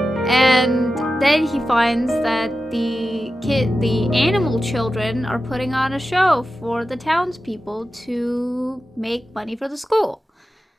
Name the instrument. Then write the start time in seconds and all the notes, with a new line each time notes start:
grand piano
Already playing: F2 C3 G#3 A#4 C5 D5
0.16 A#4
0.41 A#3 C5
0.94 D#4 G#5 A#5
1.01 D#6 G6
1.51 A#3
2.08 D#4 D#5
2.72 A#3
3.44 D#1 G#3
3.55 A#1
3.67 F3
3.78 G3
3.90 A#3
4.02 C4
4.10 D#5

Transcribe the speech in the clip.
And then he finds that the kid, the animal children, are putting on a show for the townspeople to make money for the school.